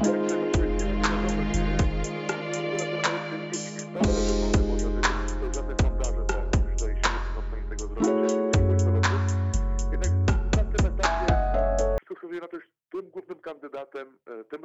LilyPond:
<<
  \new Staff \with { instrumentName = "Felt piano" } { \time 4/4 \key f \minor \tempo 4 = 60 << { r1 | r1 | r2. <fes'' aes''>16 <ees'' ges''>16 <des'' fes''>16 <a' des''>16 | } \\ { <aes ees' f' c''>1 | <aes ees' f' g' c''>1 | <a fes' ges' aes' des''>1 | } >> }
  \new Staff \with { instrumentName = "String section" } { \time 4/4 \key f \minor << { c'2 d''2 | r1 | r1 | } \\ { <ees aes f'>1 | r1 | r1 | } >> }
  \new Staff \with { instrumentName = "808-style bass" } { \clef bass \time 4/4 \key f \minor r8 f,,4 f,,16 f,,16 r2 | f,,8 f,,4~ f,,16 f,,8. f,,4. | r8 ges,4 ges,,8 ges,16 ges,,4 ges,,8. | }
  \new DrumStaff \with { instrumentName = "Drums" } \drummode { \time 4/4 hh16 hh16 <hh bd>16 hh16 <hc hh>16 hh16 hh16 <hh bd>16 hh16 <hh ss>16 hh16 hh16 <hc hh>8 hho16 hh16 | <cymc hh bd>16 hh16 <hh bd>16 hh16 <hc hh>16 hh16 hh16 <hh bd>16 hh16 <hh ss>16 <hh bd>16 hh16 <hc hh>8. hh16 | hh16 hh16 <hh bd>16 hh16 <hc hh>16 hh16 hh16 hh16 hh16 <hh bd ss>16 <hh bd>16 <hh bd>16 <hc hh>16 bd8 hh16 | }
>>